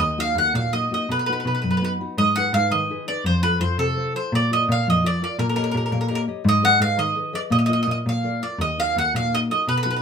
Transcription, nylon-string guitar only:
0.00 D#3
0.18 A#3 D#4 F#4
0.37 A#3 D#4 F#4
0.55 A#3
0.73 A#3 D#4 F#4
0.91 A#3 D#4 F#4
1.10 B2
1.29 B3 D#4 F#4
1.46 B3 D#4 F#4
1.64 F#3
1.81 B3 D#4 F#4
2.00 B3 D#4 F#4
2.19 G#3
2.37 D#4 G#4 B4
2.54 D#4 G#4 B4
2.73 D#3
2.90 D#4 G#4 B4
3.08 D#4 G#4 B4
3.26 F3
3.43 F4 A4 C5
3.61 F4 A4 C5
3.80 C3
3.97 F4 A4 C5
4.14 F4 A4 C5
4.34 A#3
4.51 F4 A#4 D5
4.69 F4 A#4 D5
4.87 F3
5.04 F4 A#4 D5
5.22 F4 A#4 D5
5.39 A#3
5.56 G4 C#5 D#5
5.74 G4 C#5 D#5
5.93 A#3
6.09 G4 C#5 D#5
6.27 G4 C#5 D#5
6.44 G#3
6.62 G#4 B4 D#5
6.80 G#4 B4 D#5
6.97 D#3
7.15 G#4 B4 D#5
7.33 G#4 B4 D#5
7.50 A#3
7.69 F4 A#4 D#5
7.87 F4 A#4 D#5
8.06 A#3
8.23 F4 A#4 D5
8.42 F4 A#4 D5
8.60 D#3
8.78 D#4 F#4 A#4
8.96 D#4 F#4 A#4
9.15 A#3
9.33 D#4 F#4 A#4
9.51 D#4 F#4 A#4
9.69 B2
9.85 B3 D#4 F#4

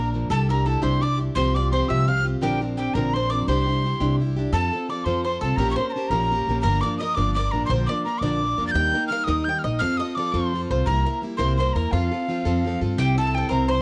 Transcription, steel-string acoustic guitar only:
Already playing: F3 A#3
0.00 D4 A#4
0.13 F3 A#3 D4 A#4
0.29 C3 G3 D4 E4 G4
0.49 D4 E4 G4
0.65 G3 D4 E4 G4
0.82 C3 G3 D4 E4 G4
1.01 G3 D4 E4 G4
1.18 D4 E4 G4
1.36 C3 F3 C4 F4 G4
1.55 C4 F4 G4
1.72 F3 C4 F4 G4
1.88 C3 F3 C4 F4 G4
2.07 F3 C4 F4 G4
2.24 C4 F4 G4
2.41 A#2 D3 F3 C4 D4 A#4
2.61 F3 C4 D4 A#4
2.78 F3 C4 D4 A#4
2.96 A#2 D3 F3 C4 D4 A#4
3.15 F3 C4 D4 A#4
3.31 F3 C4 D4 A#4
3.48 C3 G3 D4 E4 G4
3.67 D4 E4 G4
3.84 G3 D4 E4 G4
4.00 C3 G3 D4 E4 G4
4.19 G3 D4 E4 G4
4.37 D4 E4 G4
4.53 F3 C4 F4 A4
4.73 C4 F4 A4
4.89 F3 C4 F4 A4
5.07 F3 C4 F4 A4
5.26 C4 F4 A4
5.42 C4 F4 A4
5.58 A#2 F3 A#3 C#4 G4 A#4
5.78 A#3 C#4 G4 A#4
5.95 A#3 C#4 G4 A#4
6.11 A#2 F3 A#3 C#4 G4 A#4
6.31 A#3 C#4 G4 A#4
6.49 A#3 C#4 G4 A#4
6.64 G2 D3 F3 A#3 D4 A#4
6.83 F3 A#3 D4 A#4
7.00 F3 A#3 D4 A#4
7.17 G2 D3 F3 A#3 D4 A#4
7.36 F3 A#3 D4 A#4
7.53 F3 A#3 D4 A#4
7.69 A#2 D3 F3 A#3 D4 A#4
7.89 F3 A#3 D4 A#4
8.05 F3 A#3 D4 A#4
8.22 A#2 D3 F3 A#3 D4 A#4
8.41 F3 A#3 D4 A#4
8.58 F3 A#3 D4 A#4
8.74 D#3 G3 A#3 D#4 A#4
8.94 A#3 D#4 A#4
9.10 G3 A#3 D#4 A#4
9.27 D#3 G3 A#3 D#4 A#4
9.47 G3 A#3 D#4 A#4
9.64 A#3 D#4 A#4
9.80 F3 C4 F4 A4
9.99 C4 F4 A4
10.16 F3 C4 F4 A4
10.34 F3 C4 F4 A4
10.53 F3 C4 F4 A4
10.70 C4 F4 A4
10.87 C3 G3 A#3 E4 A#4
11.05 A#3 E4 A#4
11.22 G3 A#3 E4 A#4
11.39 C3 G3 A#3 E4 A#4
11.59 G3 A#3 E4 A#4
11.75 A#3 E4 A#4
11.93 F3 C4 F4 A4
12.12 C4 F4 A4
12.28 F3 C4 F4 A4
12.45 F3 C4 F4 A4
12.65 F3 C4 F4 A4
12.81 C4 F4 A4
12.98 C3 G3 C4 E4 C5
13.17 C4 E4 C5
13.34 G3 C4 E4 C5
13.50 C3 G3 C4 E4 C5
13.70 G3 C4 E4 C5

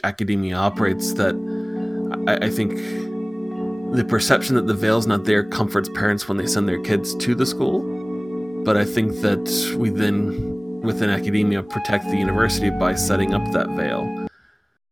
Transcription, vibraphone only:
0.71 F#3 A3 C#4
0.76 A4
1.76 F#3 A3 C#4
1.82 A4
3.52 F#3 A3
3.56 C#4 A4
6.36 F#3 B3 D4
6.41 A4
7.41 F#3 B3
7.45 D4 A4
9.17 F#3 B3
9.21 D4 A4
10.82 F#3 B3 D4 A4
12.00 F#3 A3 C#4
12.05 A4
13.05 F#3 A3
13.09 C#4 A4

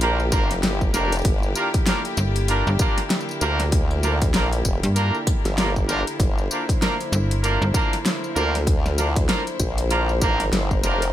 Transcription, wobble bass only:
Already playing: A#1
0.63 G1
0.94 F1
1.25 G1
3.41 D2
4.34 A#1
4.65 F1
5.45 G1
6.20 G1
8.36 D2
9.60 A#1
10.24 A1
10.52 G1
10.83 F1

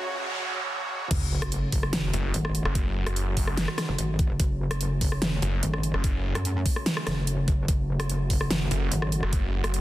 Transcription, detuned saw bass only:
2.14 F#1
2.65 F#1
3.06 F#1
5.42 F#1
5.94 F#1
8.71 F#1
9.23 F#1
9.64 F#1

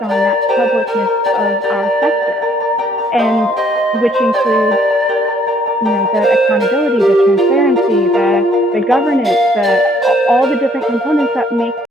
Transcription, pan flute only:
0.04 F5
0.08 D5
0.41 D5
0.48 C5
0.87 A#4
1.24 D5
1.34 C5
1.38 D5
1.61 D5
3.19 F5
3.56 D#5
4.13 C5
4.33 D5
4.39 C5
4.44 D5
6.15 D5
6.21 C5
6.60 A#4
6.99 G4
7.37 F4
7.76 F4
7.81 G4
7.89 F4
9.25 F5
9.63 D5
10.02 C5
10.41 A#4
10.81 A#4

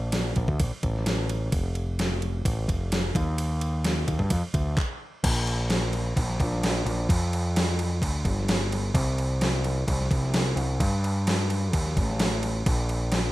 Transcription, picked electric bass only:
Already playing: A#1
0.37 A#1
0.48 D2
0.60 A#1
0.83 A1
1.53 F1
2.45 A1
2.68 F1
3.15 D#2
4.08 D#2
4.19 G2
4.31 F2
4.54 D2
5.24 A#1
6.16 A#1
6.40 A#1
6.85 A#1
7.09 F2
8.02 D2
8.24 G1
8.94 C2
9.87 C2
10.11 C2
10.56 C2
10.80 G2
11.73 D#2
11.97 A1
12.66 A#1

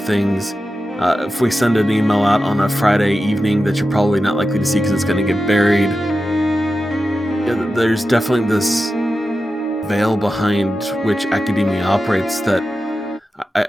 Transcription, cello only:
Already playing: A#3
0.89 C4
1.29 C#4
4.48 C#4
5.28 F4
6.10 D#4
6.91 C#4
7.31 C4
7.71 A#3
10.91 C#4
11.67 F4
12.47 D#4

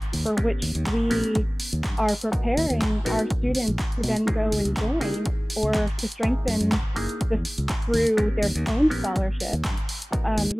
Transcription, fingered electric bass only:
0.14 D#2
0.62 D#2
0.75 D#2
0.87 A#1
1.11 A#1
1.73 D#2
1.84 G2
2.57 D#2
2.70 D#2
2.82 A#1
3.06 A#1
3.43 C#2
3.68 A#1
4.04 B2
4.52 C#2
4.65 C#2
4.77 C#3
5.01 C#3
5.63 C#2
5.74 E2
6.48 F#2
6.60 F#2
6.72 F#1
6.96 F#1
7.33 E2
7.58 C#2
7.94 D#2
8.42 D#2
8.55 D#2
8.67 A#1
8.91 A#1
9.53 D#2
10.37 D#2

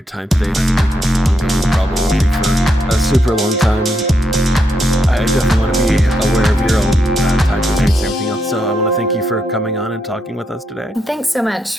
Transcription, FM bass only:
0.31 F1
0.55 F1
0.79 F1
1.02 F1
1.39 F1
1.63 F1
2.10 G#1
2.20 F1
2.44 F1
2.68 F1
2.91 F1
4.09 F1
4.33 F1
4.57 F1
4.80 F1
5.17 F1
5.40 F1
5.88 G#1
5.98 F1
6.22 F1
6.45 F1
6.69 F1
6.93 F1
7.16 F1
7.40 G#1
7.77 F1
7.87 F1

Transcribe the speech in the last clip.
time today, and I think we can keep on going probably for a super long time. I definitely want to be aware of your own uh, time constraints and everything else. So I want to thank you for coming on and talking with us today. Thanks so much